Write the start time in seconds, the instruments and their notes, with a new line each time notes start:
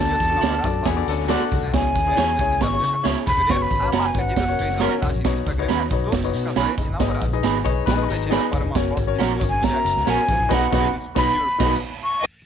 Already playing: grand piano D4 F#4 A4 D5
0.00 fingered electric bass D2, grand piano D3, flute A5
0.20 fingered electric bass E2, kick, closed hi-hat
0.30 grand piano D4 F#4 A4 D5
0.41 fingered electric bass D2, clean electric guitar F#4 A4 D5, snare, closed hi-hat
0.64 fingered electric bass F#2, grand piano D4 F#4 A4 D5, kick, closed hi-hat
0.85 fingered electric bass E2, clean electric guitar B3 G#4, kick, snare, closed hi-hat
0.96 grand piano D4 F#4 A4 D5
1.08 fingered electric bass D2, clean electric guitar C#4 A4, closed hi-hat
1.19 snare
1.28 clean electric guitar A3 F#4 A4 D5, grand piano D4 F#4 A4 D5, snare, closed hi-hat
1.52 fingered electric bass C#2, kick, closed hi-hat
1.63 fingered electric bass C2
1.73 fingered electric bass C#2, grand piano C#3 C#4 E4 G#4 C#5, flute G#5, kick, snare, closed hi-hat
1.95 fingered electric bass D#2, kick, closed hi-hat
2.07 grand piano C#4 E4 G#4 C#5
2.17 fingered electric bass E2, clean electric guitar E4 G#4 C#5, snare, closed hi-hat
2.39 fingered electric bass C#2, grand piano C#4 E4 G#4 C#5, kick, closed hi-hat
2.61 fingered electric bass G#1, flute C#6, kick, snare, closed hi-hat
2.73 grand piano C#4 E4 G#4 C#5
2.83 fingered electric bass C#3, closed hi-hat
3.03 fingered electric bass C#2, grand piano C#4 E4 G#4 C#5, clean electric guitar E4 G#4 C#5, snare, closed hi-hat
3.27 fingered electric bass E1, flute B5, kick, closed hi-hat
3.38 fingered electric bass F1
3.49 fingered electric bass F#1, grand piano C#4 F#4 B4 C#5, flute C#6, kick, snare, closed hi-hat
3.62 flute B5
3.70 fingered electric bass G#1, kick, closed hi-hat
3.81 grand piano C#4 F#4 B4 C#5
3.92 fingered electric bass F#1, clean electric guitar C#4 F#4 B4, flute A#5, snare, closed hi-hat
4.06 flute G#5
4.14 fingered electric bass G#1, grand piano C#4 F#4 B4 C#5, kick, closed hi-hat
4.19 flute F#5
4.36 fingered electric bass F#1, kick, snare, closed hi-hat
4.48 grand piano C#4 F#4 A#4 C#5
4.59 fingered electric bass F#1, closed hi-hat
4.70 snare
4.80 clean electric guitar C#4 F#4 A#4, grand piano C#4 F#4 A#4 C#5, snare, closed hi-hat
5.02 fingered electric bass E1, kick, closed hi-hat
5.14 fingered electric bass A#1
5.24 fingered electric bass B1, grand piano B2 D#4 F#4 B4 C#5, kick, snare, closed hi-hat
5.46 fingered electric bass C#2, kick, closed hi-hat
5.59 grand piano D#4 F#4 B4 C#5
5.68 fingered electric bass D#2, clean electric guitar C#4 D#4 B4, snare, closed hi-hat
5.90 fingered electric bass B1, grand piano D#4 F#4 B4 C#5, kick, closed hi-hat
6.12 fingered electric bass F#1, kick, snare, closed hi-hat
6.24 grand piano D#4 F#4 B4 C#5
6.34 fingered electric bass B2, closed hi-hat
6.46 snare
6.56 fingered electric bass B1, clean electric guitar C#4 D#4 B4, grand piano G#5, snare, closed hi-hat
6.77 fingered electric bass F#1, grand piano D#5, kick, closed hi-hat
6.89 fingered electric bass G1
6.99 fingered electric bass G#1, grand piano G#2 D#4 G#4 B4 D#5, kick, snare, closed hi-hat
7.21 fingered electric bass A#1, kick, closed hi-hat
7.33 grand piano D#4 G#4 B4 D#5
7.43 fingered electric bass G#1, clean electric guitar D#4 G#4 B4, snare, closed hi-hat
7.64 fingered electric bass B1, grand piano D#4 G#4 B4 D#5, clean electric guitar C#5, kick, closed hi-hat
7.86 fingered electric bass A#1, clean electric guitar D#4 B4, kick, snare, closed hi-hat
7.96 grand piano D#4 G#4 B4 D#5
8.09 fingered electric bass G#1, clean electric guitar F#3 D#4, closed hi-hat
8.30 grand piano D#4 G#4 B4 D5, clean electric guitar D#4 G#4 B4, snare, closed hi-hat
8.36 grand piano D#5
8.53 fingered electric bass F#1, kick, closed hi-hat
8.64 fingered electric bass F1
8.75 fingered electric bass F#1, grand piano C#4 F#4 A#4 C#5, kick, snare, closed hi-hat
8.97 fingered electric bass G#1, kick, closed hi-hat
9.07 grand piano C#4 F#4 A#4 C#5
9.19 fingered electric bass A#1, clean electric guitar C#4 F#4 A#4, snare, closed hi-hat
9.39 fingered electric bass G#1, grand piano C#4 F#4 A#4 C#5, kick, closed hi-hat
9.49 flute G#5
9.63 flute A#5, kick, snare, closed hi-hat
9.73 grand piano C#4 F#4 A#4 E5
9.85 fingered electric bass F#1, closed hi-hat
9.96 fingered electric bass C#2, snare
10.05 fingered electric bass A#1, grand piano C#4 F#4 A#4 C#5, clean electric guitar C#4 F#4 A#4, snare, closed hi-hat
10.10 flute G#5
10.28 fingered electric bass A1, kick, closed hi-hat
10.40 fingered electric bass A#1
10.49 fingered electric bass B1, grand piano B2 D#4 F#4 B4 D#5, clean electric guitar D#4 F#4 B4, kick, snare, crash
10.53 flute F#5
10.71 fingered electric bass B1, grand piano D#4 F#4 B4 D#5, clean electric guitar D#4 F#4 B4, kick, snare
11.15 fingered electric bass B1, grand piano D#4 F#4 B4 D#5, clean electric guitar D#4 F#4 B4, flute B5, kick, snare
11.58 fingered electric bass B1, grand piano D#4 F#4 B4 D#5, clean electric guitar D#4 F#4 B4, kick, snare, crash
12.03 flute C#6